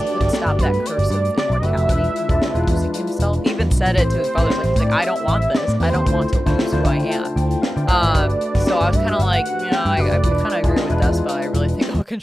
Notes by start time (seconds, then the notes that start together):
Already playing: A3 D4 F#4 G4 B4 D5
0.07 closed hi-hat
0.20 G1 A3 D4 F#4 G4 A4, kick, snare, closed hi-hat
0.33 snare
0.46 G1, closed hi-hat
0.59 G2 B4, kick, closed hi-hat
0.74 closed hi-hat
0.86 D5, closed hi-hat
0.99 G1, closed hi-hat
1.10 G2, closed hi-hat
1.25 closed hi-hat
1.38 D5, snare
1.50 B1, closed hi-hat
1.58 A3 D4 D#5
1.62 F#1 F#4 G4 B4 E5, closed hi-hat
1.77 F1, closed hi-hat
1.88 E1 G#3 D4 E4 F4 B4, kick, closed hi-hat
2.04 closed hi-hat
2.16 closed hi-hat
2.28 E1 G#3 D4 E4 F4 D5, kick, closed hi-hat
2.42 snare
2.54 E1 G#3 D4 E4 F4 B4, closed hi-hat
2.67 E2, kick, closed hi-hat
2.82 closed hi-hat
2.94 closed hi-hat
3.07 closed hi-hat
3.19 E1, closed hi-hat
3.33 closed hi-hat
3.46 snare
3.60 E2, snare, closed hi-hat
3.71 B1, kick, closed hi-hat
3.86 A#1, closed hi-hat
3.97 A1 A3 C4 E4 G4 C5, kick, closed hi-hat
4.12 closed hi-hat
4.24 closed hi-hat
4.37 A1 A3 C4 E4 G4 C5, kick, snare, closed hi-hat
4.50 snare
4.64 A1, snare, closed hi-hat
4.76 A2 D5, kick, closed hi-hat
4.91 closed hi-hat
5.02 E5, closed hi-hat
5.16 closed hi-hat
5.28 A1, closed hi-hat
5.42 closed hi-hat
5.55 D5, snare
5.68 A2, snare, closed hi-hat
5.80 E2 A3 C4 E4 G4 B4 C5, open hi-hat
5.94 D#2, closed hi-hat
6.06 D2 A3 D4 E4 F4 C5, kick, closed hi-hat
6.21 closed hi-hat
6.33 kick, closed hi-hat
6.46 D2 A3 D4 E4 F4 C5, kick, snare, closed hi-hat
6.59 snare
6.72 D2 A3 D4 E4 F4 C5, snare, closed hi-hat
6.84 D3 G5, kick, closed hi-hat
7.00 closed hi-hat
7.10 A5, closed hi-hat
7.25 closed hi-hat
7.36 D2 G5, closed hi-hat
7.51 closed hi-hat
7.62 B4 E5 F5, snare
7.76 D3 D5 G5, closed hi-hat
7.88 C5 E5 F5, kick, closed hi-hat
8.02 G#1 B4 E5, closed hi-hat
8.13 G1 A3 D4 F#4 G4 B4 D5, kick, closed hi-hat
8.30 closed hi-hat
8.41 closed hi-hat
8.54 G1 A3 D4 F#4 G4 B4, kick, snare, closed hi-hat
8.67 snare
8.81 G1, snare, closed hi-hat
8.93 G2 E5, kick, closed hi-hat
9.08 closed hi-hat
9.19 G1 F#5, closed hi-hat
9.33 closed hi-hat
9.46 closed hi-hat
9.59 closed hi-hat
9.72 G5, snare
9.85 G2, closed hi-hat
9.97 F#1 A3 D4 F#4 G4 B4 D5, open hi-hat
10.12 F1, closed hi-hat
10.23 E1 G#3 D4 E4 F4 B4, kick, closed hi-hat
10.38 closed hi-hat
10.50 closed hi-hat
10.63 E1 G#3 D4 E4 F4 G#4, kick, closed hi-hat
10.76 snare
10.89 E1 G#3 D4 E4 F4 B4, closed hi-hat
11.02 E2, kick, closed hi-hat
11.17 closed hi-hat
11.29 closed hi-hat
11.42 closed hi-hat
11.54 E1, closed hi-hat
11.68 closed hi-hat
11.81 snare
11.95 E2, closed hi-hat